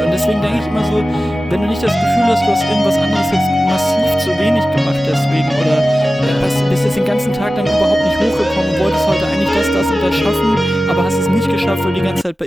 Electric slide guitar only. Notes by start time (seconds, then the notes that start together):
Already playing: D#5
1.88 F5
2.42 F#5
2.61 D#5
3.15 F5
3.33 F#5
3.69 D#5
4.78 C#5
5.14 F5
5.50 D#5
6.04 C#5
6.23 B4
7.67 D#5
8.21 B4
8.39 C#5
8.82 B4
8.94 D#5
9.12 C#5
9.48 A#4
9.97 G#4
10.12 A#4
10.21 G#4
10.57 A#4